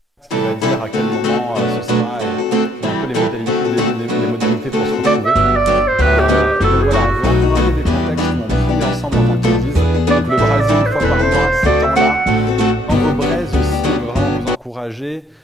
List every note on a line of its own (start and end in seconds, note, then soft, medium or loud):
0.30 0.51 C3 medium
0.30 0.51 E3 medium
0.30 0.51 G3 medium
0.30 0.51 C4 medium
0.30 0.51 E4 medium
0.30 0.51 A4 medium
0.61 0.73 C3 medium
0.61 0.73 E3 medium
0.61 0.73 G3 medium
0.61 0.73 C4 medium
0.61 0.73 E4 medium
0.61 0.73 A4 medium
0.93 1.11 D3 medium
0.93 1.12 A3 medium
0.93 1.12 C4 medium
0.93 1.12 F#4 medium
0.93 1.10 A4 medium
1.12 1.23 C4 soft
1.12 1.23 F#4 soft
1.12 1.24 A4 medium
1.24 1.36 D3 medium
1.24 1.36 A3 medium
1.24 1.36 C4 medium
1.24 1.36 F#4 medium
1.24 1.36 A4 medium
1.55 1.76 B2 medium
1.55 1.76 F#3 medium
1.55 1.76 A3 medium
1.55 1.77 D4 medium
1.55 1.77 F#4 medium
1.55 1.78 B4 medium
1.88 1.99 B2 medium
1.88 1.99 F#3 medium
1.88 1.99 A3 medium
1.88 2.00 D4 medium
1.88 1.99 F#4 medium
1.88 2.00 B4 medium
2.21 2.39 D3 medium
2.21 2.39 A3 medium
2.21 2.39 C4 medium
2.21 2.38 F#4 medium
2.21 2.37 A4 medium
2.38 2.51 C4 soft
2.38 2.51 F#4 soft
2.38 2.51 A4 soft
2.52 2.63 D3 medium
2.52 2.63 A3 medium
2.52 2.63 C4 medium
2.52 2.63 F#4 medium
2.52 2.63 A4 medium
2.83 3.03 C3 medium
2.83 3.03 E3 medium
2.83 3.03 G3 medium
2.83 3.03 C4 medium
2.83 3.03 E4 medium
2.83 3.03 A4 medium
3.14 3.25 C3 medium
3.14 3.25 E3 medium
3.14 3.25 G3 medium
3.14 3.26 C4 medium
3.14 3.26 E4 medium
3.14 3.25 A4 medium
3.47 3.64 D3 medium
3.47 3.65 A3 medium
3.47 3.65 C4 medium
3.47 3.64 F#4 medium
3.47 3.63 A4 medium
3.64 3.77 C4 soft
3.64 3.77 F#4 medium
3.64 3.77 A4 medium
3.78 3.88 D3 medium
3.78 3.88 A3 medium
3.78 3.89 C4 medium
3.78 3.89 F#4 medium
3.78 3.89 A4 medium
4.09 4.29 B2 medium
4.09 4.29 F#3 medium
4.09 4.29 A3 medium
4.09 4.29 D4 medium
4.09 4.30 F#4 medium
4.09 4.29 B4 medium
4.41 4.52 B2 medium
4.41 4.52 F#3 medium
4.41 4.52 A3 medium
4.41 4.52 D4 medium
4.41 4.52 F#4 medium
4.41 4.52 B4 medium
4.73 4.90 D3 medium
4.73 4.91 A3 medium
4.73 4.91 C4 medium
4.73 4.91 F#4 medium
4.73 4.90 A4 medium
4.91 5.04 C4 soft
4.91 5.04 F#4 soft
4.91 5.04 A4 medium
5.04 5.15 D3 medium
5.04 5.15 A3 medium
5.04 5.15 C4 medium
5.04 5.15 F#4 medium
5.04 5.15 A4 medium
5.04 5.14 D5 medium
5.25 5.57 E5 medium
5.35 5.86 G1 medium
5.35 5.55 D3 medium
5.35 5.55 F#3 medium
5.35 5.55 B3 medium
5.35 5.55 D4 medium
5.35 5.55 G4 medium
5.56 5.89 D5 medium
5.67 5.78 D3 medium
5.67 5.78 F#3 medium
5.67 5.78 B3 medium
5.67 5.78 D4 medium
5.67 5.78 G4 medium
5.87 6.03 C5 medium
5.99 6.49 D2 medium
5.99 6.16 D3 medium
5.99 6.16 F#3 medium
5.99 6.16 B3 medium
5.99 6.16 D4 medium
5.99 6.15 G4 medium
5.99 6.21 B4 medium
6.16 6.28 B3 soft
6.16 6.28 D4 soft
6.16 6.28 G4 soft
6.16 6.62 G4 medium
6.28 6.40 D3 medium
6.28 6.40 F#3 medium
6.28 6.40 B3 medium
6.28 6.40 D4 medium
6.28 6.40 G4 medium
6.60 7.11 F#1 medium
6.60 6.81 C3 medium
6.60 6.81 E3 medium
6.60 6.80 F#3 medium
6.60 6.81 A3 medium
6.60 6.81 C4 medium
6.60 6.81 E4 medium
6.60 6.81 F#4 medium
6.60 6.81 A4 medium
6.60 6.80 A4 medium
6.82 6.93 G#4 medium
6.91 7.03 C3 medium
6.91 7.03 E3 medium
6.91 7.02 F#3 medium
6.91 7.04 A3 medium
6.91 7.03 C4 medium
6.91 7.03 E4 medium
6.91 7.04 F#4 medium
6.91 7.40 F#4 medium
6.91 7.03 A4 medium
7.23 7.74 B1 medium
7.23 7.42 B2 medium
7.23 7.42 F#3 medium
7.23 7.42 A3 medium
7.23 7.42 D#4 medium
7.23 7.41 F#4 medium
7.23 7.44 B4 medium
7.42 7.54 A3 soft
7.42 7.55 D#4 soft
7.42 7.54 F#4 medium
7.55 7.66 B2 medium
7.55 7.66 F#3 medium
7.55 7.66 A3 medium
7.55 7.66 D#4 medium
7.55 7.67 F#4 medium
7.55 7.67 B4 medium
7.85 8.36 E2 medium
7.85 8.06 E3 medium
7.85 8.06 G3 medium
7.85 8.06 B3 medium
7.85 8.07 D4 medium
7.85 8.06 E4 medium
7.85 8.07 G4 medium
7.85 8.07 B4 medium
8.17 8.28 E3 medium
8.17 8.29 G3 medium
8.17 8.29 B3 medium
8.17 8.29 D4 medium
8.17 8.30 E4 medium
8.17 8.29 G4 medium
8.17 8.30 B4 medium
8.49 9.00 B1 medium
8.49 8.68 E3 medium
8.49 8.69 G3 medium
8.49 8.68 B3 medium
8.49 8.68 D4 medium
8.49 8.70 E4 medium
8.49 8.67 G4 medium
8.49 8.70 B4 medium
8.69 8.79 B3 soft
8.69 8.80 D4 medium
8.69 8.80 G4 medium
8.81 8.92 E3 medium
8.81 8.92 G3 medium
8.81 8.91 B3 medium
8.81 8.92 D4 medium
8.81 8.92 E4 medium
8.81 8.92 G4 medium
8.81 8.92 B4 medium
9.12 9.63 B1 medium
9.12 9.32 B2 medium
9.12 9.32 F3 medium
9.12 9.32 A3 medium
9.12 9.32 D4 medium
9.12 9.33 A4 medium
9.12 9.33 B4 medium
9.43 9.54 B2 medium
9.43 9.54 F3 medium
9.43 9.54 A3 medium
9.43 9.55 D4 medium
9.43 9.55 A4 medium
9.43 9.55 B4 medium
9.75 10.25 E2 medium
9.75 9.94 E3 medium
9.75 9.94 B3 medium
9.75 9.94 D4 medium
9.75 9.93 G#4 medium
9.75 9.96 B4 medium
9.94 10.06 B3 soft
9.94 10.06 D4 soft
9.94 10.07 G#4 medium
10.07 10.18 E3 medium
10.07 10.18 B3 medium
10.07 10.18 D4 medium
10.07 10.18 G#4 medium
10.07 10.18 B4 medium
10.07 10.18 D5 medium
10.30 10.62 E5 medium
10.37 10.88 A1 medium
10.37 10.58 E3 medium
10.37 10.58 G3 medium
10.37 10.58 C4 medium
10.37 10.58 E4 medium
10.37 10.59 A4 medium
10.60 10.88 D5 medium
10.69 10.80 E3 medium
10.69 10.80 G3 medium
10.69 10.80 C4 medium
10.69 10.80 E4 medium
10.69 10.80 A4 medium
10.86 10.93 B4 soft
10.92 11.06 C5 medium
11.01 11.51 E1 medium
11.01 11.19 E3 medium
11.01 11.19 G3 medium
11.01 11.20 C4 medium
11.01 11.19 E4 medium
11.01 11.18 A4 medium
11.01 11.24 B4 medium
11.19 11.33 C4 soft
11.19 11.33 E4 soft
11.19 11.32 A4 medium
11.19 11.65 C5 medium
11.33 11.44 E3 medium
11.33 11.44 G3 medium
11.33 11.44 C4 medium
11.33 11.44 E4 medium
11.33 11.44 A4 medium
11.63 12.14 D2 medium
11.63 11.84 D3 medium
11.63 11.84 A3 medium
11.63 11.84 C4 medium
11.63 11.85 F#4 medium
11.63 11.85 A4 medium
11.63 11.85 D5 medium
11.83 11.95 E5 medium
11.96 12.07 D3 medium
11.96 12.07 A3 medium
11.96 12.07 C4 medium
11.96 12.07 F#4 medium
11.96 12.07 A4 medium
11.96 12.42 F#5 medium
12.26 12.77 A1 medium
12.26 12.45 D3 medium
12.26 12.45 A3 medium
12.26 12.45 C4 medium
12.26 12.45 F#4 medium
12.26 12.46 A4 medium
12.47 12.59 C4 soft
12.47 12.59 F#4 soft
12.47 12.59 A4 medium
12.60 12.70 D3 medium
12.60 12.70 A3 medium
12.60 12.70 C4 medium
12.60 12.70 F#4 medium
12.60 12.70 A4 medium
12.89 13.40 G1 medium
12.89 13.10 D3 medium
12.89 13.10 F#3 medium
12.89 13.10 B3 medium
12.89 13.11 D4 medium
12.89 13.11 G4 medium
13.22 13.32 D3 medium
13.22 13.33 F#3 medium
13.22 13.33 B3 medium
13.22 13.33 D4 medium
13.22 13.33 G4 medium
13.52 14.03 D2 medium
13.52 13.71 D3 medium
13.52 13.71 F#3 medium
13.52 13.71 B3 medium
13.52 13.71 D4 medium
13.52 13.70 G4 medium
13.71 13.83 B3 soft
13.71 13.84 D4 soft
13.71 13.84 G4 medium
13.84 13.95 D3 medium
13.84 13.95 F#3 medium
13.84 13.95 B3 medium
13.84 13.95 D4 medium
13.84 13.96 G4 medium
14.15 14.56 G1 medium
14.15 14.35 D3 medium
14.15 14.35 F#3 medium
14.15 14.35 B3 medium
14.15 14.36 D4 medium
14.15 14.36 G4 medium
14.47 14.56 D3 medium
14.47 14.56 F#3 medium
14.47 14.56 B3 medium
14.47 14.56 D4 medium
14.47 14.56 G4 medium